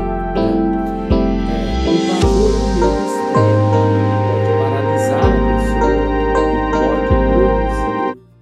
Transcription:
0.00 1.06 F1 loud
0.00 2.19 F3 medium
0.00 2.22 F3 medium
0.00 0.35 G3 medium
0.00 0.36 A3 medium
0.00 0.72 A3 medium
0.00 0.37 C4 medium
0.00 0.34 E4 medium
0.00 2.24 F4 medium
0.00 1.10 G4 medium
0.00 2.19 A4 medium
0.00 2.19 E5 medium
0.00 2.19 G5 medium
0.35 0.99 G3 medium
0.35 1.00 A3 medium
0.35 1.00 C4 medium
0.35 1.47 E4 medium
0.35 1.00 E4 medium
0.73 1.84 A3 medium
0.73 reverse cymbal medium
1.10 1.71 F1 loud
1.10 1.74 G3 medium
1.10 1.75 A3 medium
1.10 1.75 C4 medium
1.10 1.75 E4 medium
1.10 2.23 G4 medium
1.48 2.32 E4 medium
1.70 1.85 C2 loud
1.85 2.17 G3 medium
1.85 2.32 A3 medium
1.85 2.18 A3 medium
1.85 2.18 C4 medium
1.85 2.18 E4 medium
2.22 2.95 G#1 loud
2.22 2.75 G3 medium
2.22 3.72 G#3 medium
2.22 2.79 A#3 medium
2.22 2.76 C4 medium
2.22 2.83 G4 medium
2.22 2.97 A#4 medium
2.22 8.14 C5 medium
2.22 8.14 G5 medium
2.22 8.14 A#5 medium
2.22 downlifter medium
2.45 2.82 C4 medium
2.61 3.20 G4 medium
2.82 3.94 C4 medium
2.82 3.33 D4 medium
2.82 3.31 A#4 medium
2.98 3.34 A#4 medium
3.20 3.57 G4 medium
3.35 5.19 G#2 loud
3.35 3.51 D#4 medium
3.35 3.72 A#4 medium
3.35 3.49 C5 loud
3.57 4.10 G4 medium
3.73 4.07 G3 soft
3.73 5.22 G#3 medium
3.73 4.07 A#3 soft
3.73 4.07 C4 medium
3.73 4.82 D#4 medium
3.73 4.81 A#4 medium
3.73 4.47 A#4 medium
3.95 4.32 C4 medium
4.11 4.69 G4 medium
4.32 5.45 C4 medium
4.48 4.84 A#4 medium
4.70 5.07 G4 medium
4.86 5.23 A#4 medium
5.08 5.60 G4 medium
5.22 7.07 G#1 loud
5.22 7.09 G3 medium
5.22 6.72 G#3 medium
5.22 5.79 A#3 medium
5.22 7.10 C4 medium
5.22 5.78 G4 medium
5.22 5.97 A#4 medium
5.45 5.82 C4 medium
5.61 6.20 G4 medium
5.81 6.95 C4 medium
5.81 6.32 D4 medium
5.81 6.37 A#4 loud
5.98 6.35 A#4 medium
6.20 6.57 G4 medium
6.35 6.71 D#4 medium
6.35 6.72 A#4 medium
6.35 6.74 C5 loud
6.57 7.10 G4 medium
6.73 8.14 G#3 medium
6.73 7.82 D#4 medium
6.73 7.81 A#4 medium
6.73 7.47 A#4 medium
6.95 7.32 C4 medium
7.10 7.82 G#1 loud
7.10 7.44 G3 medium
7.10 7.44 A#3 soft
7.10 7.45 C4 medium
7.10 7.70 G4 medium
7.32 8.14 C4 medium
7.48 7.85 A#4 medium
7.70 8.07 G4 medium
7.86 8.14 A#4 medium
8.08 8.14 G4 medium

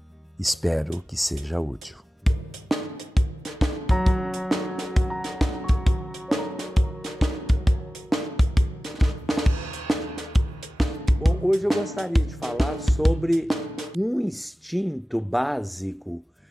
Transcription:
0.48 closed hi-hat medium
0.92 closed hi-hat soft
1.37 closed hi-hat medium
1.81 closed hi-hat medium
2.26 kick loud
2.26 closed hi-hat medium
2.54 closed hi-hat medium
2.71 snare medium
2.71 closed hi-hat medium
3.00 closed hi-hat medium
3.17 kick loud
3.17 closed hi-hat medium
3.45 snare soft
3.45 closed hi-hat medium
3.61 kick medium
3.61 snare loud
3.61 closed hi-hat medium
3.89 kick medium
3.89 closed hi-hat medium
4.06 kick loud
4.06 closed hi-hat medium
4.34 closed hi-hat medium
4.51 snare medium
4.51 closed hi-hat medium
4.78 snare soft
4.78 closed hi-hat medium
4.96 kick loud
4.96 closed hi-hat medium
5.24 snare soft
5.24 closed hi-hat medium
5.41 kick medium
5.41 snare loud
5.41 closed hi-hat medium
5.69 kick medium
5.69 closed hi-hat medium
5.87 kick loud
5.87 closed hi-hat medium
6.14 closed hi-hat medium
6.31 snare medium
6.31 closed hi-hat medium
6.59 snare soft
6.59 closed hi-hat medium
6.76 kick loud
6.76 closed hi-hat medium
7.04 snare soft
7.04 closed hi-hat medium
7.21 kick medium
7.21 snare loud
7.21 closed hi-hat medium
7.49 kick medium
7.49 closed hi-hat medium
7.67 kick loud
7.67 closed hi-hat medium
7.95 closed hi-hat medium
8.12 snare medium
8.12 closed hi-hat medium
8.39 kick loud
8.39 closed hi-hat medium
8.57 kick loud
8.57 closed hi-hat medium
8.84 snare soft
8.84 closed hi-hat medium
9.01 kick medium
9.01 snare soft
9.29 snare medium
9.37 snare medium
9.46 kick loud
9.46 crash medium
9.73 closed hi-hat medium
9.90 snare loud
9.90 closed hi-hat medium
10.17 snare soft
10.17 closed hi-hat medium
10.35 kick loud
10.35 closed hi-hat medium
10.63 closed hi-hat medium
10.80 kick medium
10.80 snare loud
10.80 closed hi-hat medium
11.07 kick medium
11.07 closed hi-hat medium
11.26 kick loud
11.26 closed hi-hat medium
11.53 closed hi-hat medium
11.70 snare medium
11.70 closed hi-hat medium
11.98 closed hi-hat medium
12.15 kick loud
12.15 closed hi-hat medium
12.42 snare soft
12.42 closed hi-hat medium
12.60 kick medium
12.60 snare loud
12.60 closed hi-hat medium
12.87 kick medium
12.87 closed hi-hat medium
13.05 kick loud
13.05 closed hi-hat medium
13.32 closed hi-hat medium
13.50 snare medium
13.50 closed hi-hat medium
13.78 snare soft
13.78 closed hi-hat medium

